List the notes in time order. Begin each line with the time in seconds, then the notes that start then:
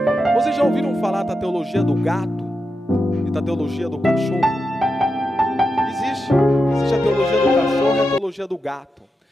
Already playing: D3 A3 F4 C5 D5
0.07 D5
0.18 E5
0.25 F5
0.62 F3 A3 D#4
1.75 A#2 F3 D4
2.89 G2 F3 B3
4.03 C3 E3 G3 E5
4.43 A5
4.81 G5
5.01 G5
5.39 A5
5.59 G5
5.78 A5
6.30 C#2 C#3 C#4 F4 G4
6.38 G#4
6.70 A#4
7.07 F4 G#4 C5
7.44 C#4 F4 G5
7.83 C#5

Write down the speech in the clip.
Vocês já ouviram falar da teologia do gato e da teologia do cachorro? Existe. Existe a teologia do cachorro e a teologia do gato.